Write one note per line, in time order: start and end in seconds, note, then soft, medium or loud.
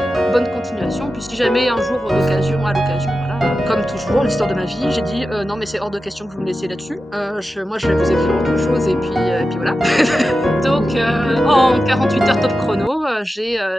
0.00 0.76 F#2 medium
0.00 0.76 F#3 soft
0.00 0.76 A#3 soft
0.00 0.77 D#4 soft
0.00 0.16 A#4 medium
0.00 0.16 C#5 medium
0.00 0.15 D#5 medium
0.00 0.82 F5 loud
0.00 0.82 F#5 loud
0.15 1.41 F#4 medium
0.15 1.41 A#4 medium
0.15 1.44 D#5 loud
0.81 2.07 G#1 medium
0.81 2.06 F#3 soft
0.81 2.07 B3 soft
0.81 2.07 D#4 soft
1.44 1.75 F#4 medium
1.44 1.75 G#4 medium
1.44 1.76 B4 medium
1.77 2.10 C#5 medium
2.09 3.39 F#1 medium
2.09 3.39 F#3 soft
2.09 3.39 A#3 soft
2.09 3.40 D#4 soft
2.09 2.73 F#4 medium
2.09 2.73 A#4 medium
2.09 2.74 D#5 loud
2.75 3.07 D#5 medium
2.75 3.09 G#5 loud
3.08 3.41 F#5 medium
3.41 4.07 G#1 medium
3.41 4.05 F3 soft
3.41 4.06 G#3 soft
3.41 4.06 B3 soft
3.41 3.57 G#4 medium
3.41 3.57 B4 medium
3.41 3.58 F5 medium
3.58 3.75 D#5 medium
3.73 4.08 C#5 medium
4.07 4.82 A#1 medium
4.07 4.80 D3 soft
4.07 4.80 G#3 soft
4.07 4.80 B3 soft
4.07 4.25 A#4 medium
4.07 4.25 B4 medium
4.07 4.26 D5 medium
4.25 4.44 D#5 medium
4.42 4.82 F5 medium
4.82 7.79 D#2 medium
4.82 7.44 F#4 medium
4.82 7.44 A#4 medium
4.82 7.48 D#5 medium
6.37 7.79 D#3 soft
6.37 7.80 F#3 soft
6.37 7.80 A#3 soft
7.83 8.04 D#1 medium
7.83 8.04 D#2 medium
7.83 7.99 D#4 medium
7.83 7.99 A#4 loud
8.00 8.15 F4 medium
8.00 8.15 C#5 medium
8.05 8.23 D#3 soft
8.05 8.24 F#3 soft
8.05 8.24 A#3 soft
8.14 8.30 D#4 medium
8.14 8.30 B4 medium
8.25 8.45 D#3 soft
8.25 8.45 F#3 soft
8.25 8.45 A#3 soft
8.25 8.46 G#4 medium
8.30 8.45 B3 medium
8.45 8.67 D#3 soft
8.45 8.68 F#3 soft
8.45 8.68 A#3 medium
8.45 9.12 D#4 medium
8.45 9.15 A#4 medium
8.69 8.91 D#3 soft
8.69 8.91 F#3 soft
8.69 8.91 A#3 soft
8.93 9.14 D#3 soft
8.93 9.15 F#3 soft
8.93 9.15 A#3 soft
9.16 9.38 A#2 medium
9.16 9.77 A#4 medium
9.16 9.81 F#5 medium
9.39 9.58 D#3 soft
9.39 9.59 F#3 soft
9.39 9.59 A#3 medium
9.62 9.81 D#3 soft
9.62 9.81 F#3 soft
9.62 9.81 A#3 soft
9.81 10.01 D#3 soft
9.81 10.02 F#3 soft
9.81 10.02 A#3 soft
9.81 10.12 G#4 medium
9.81 10.13 F5 medium
10.04 10.22 D#3 soft
10.04 10.23 F#3 soft
10.04 10.22 A#3 soft
10.11 10.27 F#4 medium
10.11 10.28 D#5 medium
10.23 10.43 D#3 soft
10.23 10.43 F#3 soft
10.23 10.43 A#3 soft
10.28 10.44 D#4 medium
10.28 10.45 B4 medium
10.44 10.65 D#1 medium
10.44 10.66 D#2 medium
10.44 11.20 F4 medium
10.44 11.24 C#5 medium
10.66 10.85 D#3 soft
10.66 10.85 G#3 soft
10.66 10.85 B3 soft
10.87 11.06 D#3 soft
10.87 11.06 G#3 soft
10.87 11.06 B3 medium
11.08 11.27 D#3 soft
11.08 11.28 G#3 soft
11.08 11.28 B3 medium
11.23 11.39 C#4 medium
11.23 11.40 A#4 medium
11.29 11.47 D#3 soft
11.29 11.48 G#3 soft
11.29 11.48 B3 soft
11.36 11.54 D#4 medium
11.36 11.54 B4 loud
11.49 11.69 D#3 soft
11.49 11.69 G#3 soft
11.49 11.69 B3 soft
11.55 11.71 F4 medium
11.55 11.72 C#5 medium
11.70 11.93 G#2 medium
11.70 12.02 D#4 medium
11.70 12.04 B4 medium
11.94 12.14 D#3 soft
11.94 12.14 G#3 soft
11.94 12.15 B3 medium
12.03 12.20 F4 medium
12.03 12.20 C#5 medium
12.17 12.36 D#3 soft
12.17 12.36 G#3 soft
12.17 12.36 B3 soft
12.21 12.36 G#4 medium
12.21 12.38 F5 loud
12.36 12.57 D#3 soft
12.36 12.58 G#3 soft
12.36 12.58 B3 soft
12.36 12.87 G#4 medium
12.36 12.87 D#5 medium
12.59 12.78 D#3 soft
12.59 12.79 G#3 soft
12.59 12.79 B3 soft
12.80 12.87 D#3 soft
12.80 12.87 G#3 soft
12.80 12.87 B3 soft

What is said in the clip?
bonne continuation. Puis si jamais un jour d'occasion, à l'occasion, voilà, comme toujours, l'histoire de ma vie, j'ai dit non mais c'est hors de question que vous me laissiez là-dessus. moi je vais vous écrire autre chose et puis voilà. Donc en 48 heures top chrono, j'ai